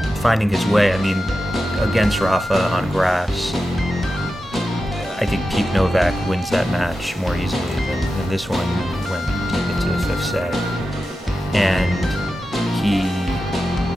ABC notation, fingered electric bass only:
X:1
M:4/4
L:1/8
Q:1/4=120
K:Gm
V:1 name="Fingered electric bass" clef=bass
G,,, z B,,, G,,, z G,,, F,,,2 | G,,, z B,,, G,,, z G,,, F,,,2 | G,,, z B,,, G,,, z G,,, F,,,2 | G,,, z B,,, G,,, z G,,, C,,2 |
G,,, z B,,, G,,, z G,,, F,,,2 | G,,, z B,,, G,,, z G,,, F,,,2 | G,,, z B,,, G,,, z G,,, F,,,2 |]